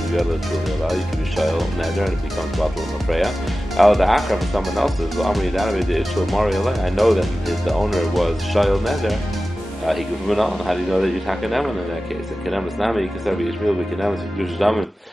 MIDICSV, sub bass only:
0, 0, Header, 1, 2, 480
1, 0, Start_track
1, 0, Key_signature, -4, "minor"
1, 0, Tempo, 468750
1, 197, Time_signature, 4, 2, 24, 8
1, 15198, End_track
2, 0, Start_track
2, 0, Title_t, "Sub bass"
2, 0, Program_c, 0, 38
2, 0, Note_on_c, 0, 41, 97
2, 173, Note_off_c, 0, 41, 0
2, 196, Note_on_c, 0, 41, 95
2, 412, Note_off_c, 0, 41, 0
2, 436, Note_on_c, 0, 41, 95
2, 652, Note_off_c, 0, 41, 0
2, 676, Note_on_c, 0, 41, 99
2, 892, Note_off_c, 0, 41, 0
2, 917, Note_on_c, 0, 41, 97
2, 1133, Note_off_c, 0, 41, 0
2, 1156, Note_on_c, 0, 41, 94
2, 1372, Note_off_c, 0, 41, 0
2, 1397, Note_on_c, 0, 41, 100
2, 1493, Note_off_c, 0, 41, 0
2, 1517, Note_on_c, 0, 41, 93
2, 1612, Note_off_c, 0, 41, 0
2, 1636, Note_on_c, 0, 41, 98
2, 1732, Note_off_c, 0, 41, 0
2, 1757, Note_on_c, 0, 41, 98
2, 1853, Note_off_c, 0, 41, 0
2, 1877, Note_on_c, 0, 41, 96
2, 2093, Note_off_c, 0, 41, 0
2, 2116, Note_on_c, 0, 37, 100
2, 2332, Note_off_c, 0, 37, 0
2, 2358, Note_on_c, 0, 37, 95
2, 2573, Note_off_c, 0, 37, 0
2, 2596, Note_on_c, 0, 37, 103
2, 2812, Note_off_c, 0, 37, 0
2, 2838, Note_on_c, 0, 37, 97
2, 3053, Note_off_c, 0, 37, 0
2, 3077, Note_on_c, 0, 37, 93
2, 3293, Note_off_c, 0, 37, 0
2, 3316, Note_on_c, 0, 37, 101
2, 3532, Note_off_c, 0, 37, 0
2, 3556, Note_on_c, 0, 37, 95
2, 3772, Note_off_c, 0, 37, 0
2, 3797, Note_on_c, 0, 37, 98
2, 4013, Note_off_c, 0, 37, 0
2, 4036, Note_on_c, 0, 37, 96
2, 4252, Note_off_c, 0, 37, 0
2, 4276, Note_on_c, 0, 37, 95
2, 4492, Note_off_c, 0, 37, 0
2, 4516, Note_on_c, 0, 37, 99
2, 4732, Note_off_c, 0, 37, 0
2, 4757, Note_on_c, 0, 37, 99
2, 4973, Note_off_c, 0, 37, 0
2, 4996, Note_on_c, 0, 37, 91
2, 5212, Note_off_c, 0, 37, 0
2, 5236, Note_on_c, 0, 37, 103
2, 5452, Note_off_c, 0, 37, 0
2, 5476, Note_on_c, 0, 37, 97
2, 5692, Note_off_c, 0, 37, 0
2, 5717, Note_on_c, 0, 37, 93
2, 5933, Note_off_c, 0, 37, 0
2, 5957, Note_on_c, 0, 41, 101
2, 6172, Note_off_c, 0, 41, 0
2, 6196, Note_on_c, 0, 41, 94
2, 6412, Note_off_c, 0, 41, 0
2, 6436, Note_on_c, 0, 41, 104
2, 6652, Note_off_c, 0, 41, 0
2, 6676, Note_on_c, 0, 41, 98
2, 6892, Note_off_c, 0, 41, 0
2, 6915, Note_on_c, 0, 41, 96
2, 7132, Note_off_c, 0, 41, 0
2, 7157, Note_on_c, 0, 41, 101
2, 7373, Note_off_c, 0, 41, 0
2, 7396, Note_on_c, 0, 41, 96
2, 7612, Note_off_c, 0, 41, 0
2, 7636, Note_on_c, 0, 41, 100
2, 7852, Note_off_c, 0, 41, 0
2, 7876, Note_on_c, 0, 41, 93
2, 8092, Note_off_c, 0, 41, 0
2, 8116, Note_on_c, 0, 41, 98
2, 8332, Note_off_c, 0, 41, 0
2, 8356, Note_on_c, 0, 41, 102
2, 8572, Note_off_c, 0, 41, 0
2, 8595, Note_on_c, 0, 41, 100
2, 8812, Note_off_c, 0, 41, 0
2, 8836, Note_on_c, 0, 41, 93
2, 9052, Note_off_c, 0, 41, 0
2, 9077, Note_on_c, 0, 41, 103
2, 9173, Note_off_c, 0, 41, 0
2, 9198, Note_on_c, 0, 41, 98
2, 9293, Note_off_c, 0, 41, 0
2, 9315, Note_on_c, 0, 41, 98
2, 9412, Note_off_c, 0, 41, 0
2, 9437, Note_on_c, 0, 41, 102
2, 9533, Note_off_c, 0, 41, 0
2, 9557, Note_on_c, 0, 41, 100
2, 9773, Note_off_c, 0, 41, 0
2, 9797, Note_on_c, 0, 37, 85
2, 11693, Note_off_c, 0, 37, 0
2, 11716, Note_on_c, 0, 37, 84
2, 13612, Note_off_c, 0, 37, 0
2, 13637, Note_on_c, 0, 41, 86
2, 15198, Note_off_c, 0, 41, 0
2, 15198, End_track
0, 0, End_of_file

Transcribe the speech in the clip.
do Adolf truly allow, you could be Shail, Neder, and it becomes Batal and Mafreya. Al the Achar for someone else's, well, Amri Yadanabe, the Itchel Mari I know that his, the owner was Shail Neder, uh, he goof him How do you know that you're talking Naman in that case? And Kenemas Nami, with Yishmil, but Kenemas Kedush Damim.